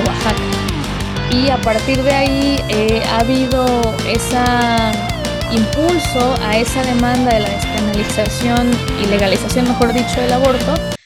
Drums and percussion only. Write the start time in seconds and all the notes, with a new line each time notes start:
0.05 kick, crash
0.21 snare
0.30 kick
0.37 kick, crash
0.53 snare
0.68 kick, crash
0.84 snare
1.00 kick, snare
1.17 high tom
1.32 kick, mid tom
1.48 floor tom
1.63 kick, crash
1.79 snare
1.94 kick, open hi-hat
2.10 snare
2.26 kick, open hi-hat
2.42 snare
2.57 kick, open hi-hat
2.73 snare
2.88 kick, open hi-hat
3.04 snare
3.19 kick, open hi-hat
3.35 snare
3.51 kick, open hi-hat
3.67 snare
3.83 kick, open hi-hat
3.99 snare
4.15 kick, open hi-hat
4.31 snare
4.46 kick, open hi-hat
4.62 snare
4.77 kick, open hi-hat
4.93 snare
5.09 kick, open hi-hat
5.25 snare
5.41 kick, open hi-hat
5.57 snare
5.73 kick, open hi-hat
5.89 snare
6.05 kick, open hi-hat
6.20 snare
6.36 kick, open hi-hat
6.53 snare
6.68 kick, crash
6.84 snare
6.99 kick, open hi-hat
7.15 snare
7.31 kick, open hi-hat
7.46 snare
7.62 kick, open hi-hat
7.78 snare
7.93 kick, open hi-hat
8.10 snare
8.26 kick, open hi-hat
8.41 snare
8.57 kick, open hi-hat
8.73 snare
8.88 kick, open hi-hat
9.04 snare
9.19 kick, open hi-hat
9.35 snare
9.51 kick, open hi-hat
9.66 snare
9.82 kick, open hi-hat
9.98 snare
10.13 kick, open hi-hat
10.29 snare
10.45 kick, open hi-hat
10.60 snare
10.76 kick, open hi-hat
10.92 snare